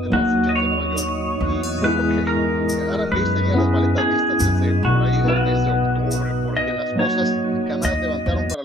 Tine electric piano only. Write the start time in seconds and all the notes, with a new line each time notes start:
Already playing: B3 D#4 F#4 B4
0.10 F#3 A#3 D#4
0.15 F#4
1.82 G#3 B3 E4
1.87 G#4
3.53 B3 C#4 E4
3.58 G#4
5.24 B3 D#4 F#4
5.29 B4
6.95 F#3 A#3 D#4
7.00 F#4